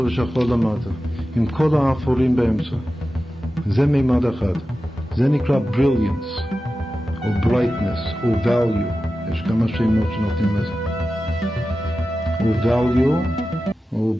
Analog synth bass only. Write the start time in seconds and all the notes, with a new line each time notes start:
0.06 E2
0.20 E2
0.48 E2
0.62 E3
0.76 B2
0.90 E2
1.04 E2
1.18 E2
1.46 E2
1.60 E3
1.74 B2
1.88 E2
2.02 E2
2.16 E2
2.44 E2
2.59 E3
2.73 B2
2.87 E2
3.01 E2
3.15 E2
3.43 E2
3.57 E3
3.71 B2
3.85 E2
3.99 E2
4.13 E2
4.41 E2
4.55 E3
4.69 B2
4.83 E2
4.97 E2
5.11 E2
5.39 E2
5.53 G3
5.67 B2
5.81 E2
5.95 E2
6.09 E2
6.37 E2
6.51 G3
6.65 B2
6.79 E2
6.93 E2
7.07 E2
7.35 E2
7.49 G3
7.64 B2
7.77 E2
7.91 E2
8.05 E2
8.33 E2
8.47 G3
8.61 B2
8.75 E2
8.89 E2
9.03 E2
9.31 E2
9.45 G3
9.59 B2
9.73 E2
9.88 E2
10.01 E2
10.29 E2
10.43 G3
10.58 B2
10.71 E2
10.86 E2
11.00 E2
11.28 E2
11.42 G3
11.56 B2
11.70 E2
11.84 E2
11.98 E2
12.26 E2
12.40 G3
12.54 B2
12.68 E2
12.82 E2
12.96 E2
13.24 E2
13.38 B3
13.52 E3
13.66 G3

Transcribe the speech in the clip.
ושחור למטה, עם כל האפורים באמצע. זה מימד אחד. זה נקרא brilliance, או brightness, או value. יש כמה שמות שנותנים לזה. או value, או